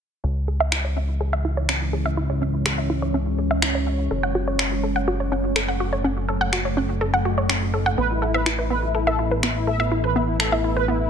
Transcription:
0.24 4.08 C#2 medium
0.24 4.07 E3 medium
0.24 4.07 G#3 medium
0.24 7.94 C#4 medium
0.24 0.29 C#4 medium
0.24 2.15 G#4 medium
0.24 6.00 C#5 medium
0.48 0.57 G#4 medium
0.60 0.66 E5 loud
0.72 0.84 E4 medium
0.72 finger snap loud
0.85 0.93 C#5 medium
0.96 1.02 C#4 medium
1.21 1.30 G#4 medium
1.33 1.38 E5 loud
1.45 1.57 E4 medium
1.57 1.66 C#5 medium
1.69 1.75 C#4 medium
1.69 finger snap loud
1.93 2.02 G#4 medium
2.06 2.11 E5 loud
2.17 2.29 E4 medium
2.17 4.09 F#4 medium
2.30 2.39 C#5 medium
2.42 2.47 C#4 medium
2.66 2.75 G#4 medium
2.66 finger snap loud
2.78 2.83 E5 loud
2.90 3.02 E4 medium
3.02 3.11 C#5 medium
3.14 3.20 C#4 medium
3.38 3.48 G#4 medium
3.51 3.56 E5 loud
3.62 3.74 E4 medium
3.62 finger snap loud
3.75 3.84 C#5 medium
3.87 3.92 C#4 medium
4.11 7.96 F#1 medium
4.11 7.94 F#3 medium
4.11 11.10 A3 medium
4.11 11.10 A4 medium
4.11 4.20 A4 medium
4.23 4.29 F#5 loud
4.35 4.47 F#4 medium
4.47 4.56 C#5 medium
4.59 4.65 C#4 medium
4.59 finger snap loud
4.83 4.93 A4 medium
4.96 5.01 F#5 loud
5.08 5.19 F#4 medium
5.20 5.29 C#5 medium
5.32 5.37 C#4 medium
5.56 5.65 A4 medium
5.56 finger snap loud
5.68 5.74 F#5 loud
5.80 5.92 F#4 medium
5.93 6.01 C#5 medium
6.04 6.10 C#4 medium
6.04 7.96 D#5 medium
6.29 6.38 A4 medium
6.41 6.46 F#5 loud
6.53 6.65 F#4 medium
6.53 finger snap loud
6.65 6.74 C#5 medium
6.77 6.83 C#4 medium
7.01 7.10 A4 medium
7.14 7.19 F#5 loud
7.25 7.37 F#4 medium
7.38 7.47 C#5 medium
7.49 7.55 C#4 medium
7.49 finger snap loud
7.74 7.83 A4 medium
7.86 7.91 F#5 loud
7.98 11.10 A1 medium
7.98 11.10 E3 medium
7.98 11.10 B3 medium
7.98 8.04 B3 medium
7.98 8.07 B4 loud
7.98 11.10 B4 medium
8.10 8.19 E4 medium
8.22 8.31 E4 medium
8.22 8.31 A4 medium
8.34 8.43 B4 medium
8.34 8.40 E5 loud
8.46 8.55 E4 medium
8.46 8.58 E4 medium
8.46 finger snap loud
8.59 8.67 E4 medium
8.59 8.68 B4 medium
8.70 8.76 B3 medium
8.70 8.80 B4 medium
8.83 8.92 E4 medium
8.95 9.04 E4 medium
8.95 9.04 A4 medium
9.07 9.16 A4 medium
9.07 9.12 E5 medium
9.19 9.28 E4 medium
9.19 9.31 E4 medium
9.31 9.40 B4 medium
9.43 9.49 B3 medium
9.43 9.52 E4 medium
9.43 finger snap loud
9.56 9.64 E4 medium
9.67 9.77 A4 medium
9.67 9.76 E5 loud
9.80 9.89 E4 medium
9.80 9.85 E5 loud
9.91 10.01 E4 medium
9.91 10.03 E4 medium
10.04 10.13 B4 medium
10.16 10.21 B3 medium
10.16 10.25 E4 medium
10.28 10.37 E4 medium
10.40 10.49 A4 medium
10.40 finger snap loud
10.52 10.61 E4 medium
10.52 10.58 E5 loud
10.64 10.73 E4 medium
10.64 10.76 E4 medium
10.76 10.85 B4 medium
10.88 10.94 B3 medium
10.88 10.97 E4 medium
11.01 11.09 E4 medium

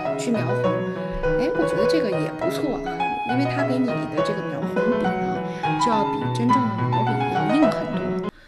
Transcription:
0.05 0.28 C#3 medium
0.05 0.24 E5 medium
0.34 0.57 B2 medium
0.34 0.50 D#5 medium
0.49 0.65 B4 medium
0.64 0.87 F#3 medium
0.64 1.20 C#5 medium
0.95 1.17 E3 medium
1.23 1.46 D#3 medium
1.23 1.53 B4 medium
1.55 1.76 E3 medium
1.55 1.63 B4 medium
1.62 1.71 C#5 medium
1.70 1.79 B4 medium
1.78 1.86 C#5 medium
1.83 2.04 E3 medium
1.83 2.02 B4 medium
2.12 2.35 D#3 medium
2.12 2.42 D#5 medium
2.41 3.06 C#3 medium
2.41 2.82 E5 medium
2.86 3.01 F#5 medium
3.00 3.30 G#5 loud
3.29 3.52 B2 medium
3.29 3.45 F#5 loud
3.45 3.60 D#5 medium
3.59 3.81 C#3 medium
3.59 3.88 E5 medium
3.88 4.10 D#3 medium
3.88 4.15 D#5 medium
4.17 4.49 E3 medium
4.17 4.52 C#5 loud
4.62 4.76 F#3 medium
4.76 4.91 G#3 medium
4.76 4.94 B4 loud
4.92 5.05 A3 medium
5.04 5.26 F#3 medium
5.04 5.63 F#5 loud
5.35 5.56 E3 medium
5.63 5.84 D#3 medium
5.63 5.78 G#5 loud
5.79 5.92 B5 loud
5.92 6.13 C#3 medium
5.92 6.45 A5 loud
6.21 6.41 B2 medium
6.49 6.70 A2 medium
6.49 6.92 B5 loud
6.78 6.99 B2 medium
6.92 7.07 A5 loud
7.07 7.28 C#3 medium
7.07 7.21 F#5 loud
7.20 7.35 G#5 loud
7.35 7.57 D#3 medium
7.35 7.49 F#5 loud
7.49 7.64 D#5 loud
7.62 7.85 E3 medium
7.62 8.16 E5 loud
7.93 8.14 F#3 medium
8.23 8.29 G#3 medium

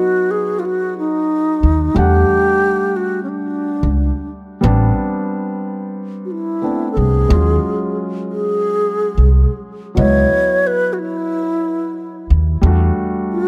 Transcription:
0.00 1.91 F#3 medium
0.00 1.92 B3 medium
0.00 1.93 D#4 medium
0.00 0.32 F#4 loud
0.00 1.94 F#4 medium
0.31 0.61 G#4 loud
0.59 0.67 F4 medium
0.65 0.98 F#4 medium
0.98 1.98 D#4 loud
1.63 1.89 D#2 medium
1.94 2.22 E2 loud
1.94 4.58 G3 medium
1.94 4.59 A3 medium
1.94 4.60 D4 medium
1.94 2.98 G4 loud
1.99 4.60 F#5 medium
2.96 3.23 F#4 medium
3.23 3.30 C#4 medium
3.29 4.29 D4 medium
3.83 4.09 C#2 medium
4.61 4.90 A1 loud
4.61 6.58 G3 medium
4.61 6.59 B3 medium
4.61 6.59 C4 medium
4.65 6.60 D4 medium
6.25 6.33 F#4 medium
6.32 6.92 E4 medium
6.62 7.29 A3 soft
6.62 7.29 B3 soft
6.62 7.30 C4 soft
6.62 7.30 D4 medium
6.92 6.99 A4 medium
6.97 7.23 C2 medium
6.97 7.97 G#4 loud
7.27 7.56 D#2 loud
7.27 7.36 F3 soft
7.27 9.92 G#3 medium
7.27 9.93 C#4 medium
7.32 9.93 F#3 medium
7.32 9.94 F4 medium
8.32 9.60 G#4 loud
9.18 9.43 C2 medium
9.95 10.23 C#2 loud
9.95 12.58 F#3 medium
9.95 12.59 B3 medium
9.95 10.68 C#5 loud
9.95 12.60 D#5 medium
10.00 12.61 E4 medium
10.67 10.95 B4 loud
10.93 11.01 F#4 medium
10.99 12.31 E4 medium
12.30 12.56 D#2 medium
12.62 12.89 E2 loud
12.62 13.48 G3 medium
12.62 13.48 A3 medium
12.62 13.48 D4 medium
12.67 13.48 F#4 medium
13.33 13.48 F#4 loud

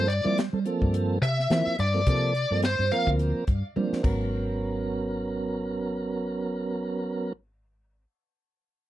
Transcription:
0.00 0.19 G2 medium
0.08 0.36 D5 medium
0.08 closed hi-hat medium
0.24 0.41 F3 medium
0.24 0.49 G3 medium
0.24 0.41 A#3 medium
0.24 0.41 C4 medium
0.24 0.41 E4 medium
0.38 snare medium
0.38 closed hi-hat medium
0.53 0.64 G3 medium
0.53 0.59 C4 soft
0.53 0.60 A4 soft
0.66 1.18 F3 medium
0.66 1.18 A#3 medium
0.66 1.18 C4 medium
0.66 1.19 A4 medium
0.66 closed hi-hat medium
0.82 1.16 G2 medium
0.82 kick medium
0.94 closed hi-hat medium
1.21 1.46 C3 medium
1.21 1.75 E5 medium
1.21 closed hi-hat medium
1.39 snare soft
1.50 1.63 E3 medium
1.50 1.76 F3 medium
1.50 1.77 A#3 medium
1.50 1.77 C4 medium
1.50 1.77 E4 medium
1.50 snare medium
1.50 closed hi-hat medium
1.66 muted fretless electric bass stroke soft
1.79 2.03 G2 medium
1.79 2.60 D5 medium
1.79 closed hi-hat medium
1.94 2.02 F3 medium
1.94 2.02 A#3 medium
1.94 2.02 C4 medium
1.94 2.02 A4 medium
2.07 2.44 C3 medium
2.07 2.33 F3 medium
2.07 2.33 A#3 medium
2.07 2.34 C4 medium
2.07 2.34 A4 medium
2.07 kick medium
2.07 closed hi-hat medium
2.35 closed hi-hat medium
2.50 2.75 G2 medium
2.50 2.67 F3 medium
2.50 2.67 A#3 medium
2.50 2.67 C4 medium
2.50 2.67 A4 medium
2.63 2.91 C5 medium
2.63 snare medium
2.63 closed hi-hat medium
2.79 2.89 G2 medium
2.79 2.85 C4 soft
2.79 2.86 C5 soft
2.91 3.44 F3 medium
2.91 3.44 A#3 medium
2.91 3.44 C4 medium
2.91 3.45 A#4 medium
2.91 3.08 F5 medium
2.91 closed hi-hat soft
3.07 3.31 D2 medium
3.07 kick medium
3.19 closed hi-hat medium
3.47 3.61 G2 medium
3.47 kick medium
3.47 closed hi-hat soft
3.76 4.02 F3 medium
3.76 3.89 G3 medium
3.76 4.02 A#3 medium
3.76 4.02 C4 medium
3.76 4.02 D4 medium
3.76 high tom soft
3.92 muted fretless electric bass stroke soft
3.92 snare soft
4.03 8.03 G#1 medium
4.03 7.33 F#3 medium
4.03 7.33 B3 medium
4.03 7.33 C#4 medium
4.03 7.33 A#4 medium
4.03 kick medium
4.03 crash medium

